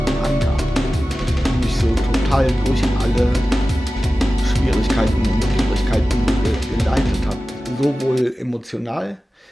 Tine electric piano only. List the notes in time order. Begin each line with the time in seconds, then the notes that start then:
Already playing: C#3 A3 C#4 E4 F#4
0.40 C#3 A3 E4 F#4
1.62 A3 C#4 E4 F#4
1.78 A3 B3 D4 F#4
2.64 A3 B3 D4 F#4
3.16 A3 B3 D4 F#4
4.02 A3 B3 D4 F#4
4.54 A3 B3 D4 F#4
5.40 A3 B3 D4 F#4
5.92 A3 B3 D4 F#4
6.78 A3 B3 D4 F#4
7.29 D3 A3 C#4 E4 F#4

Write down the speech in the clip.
Anker. Mich so total durch alle Schwierigkeiten und Widrigkeiten so ge geleitet hat. Sowohl emotional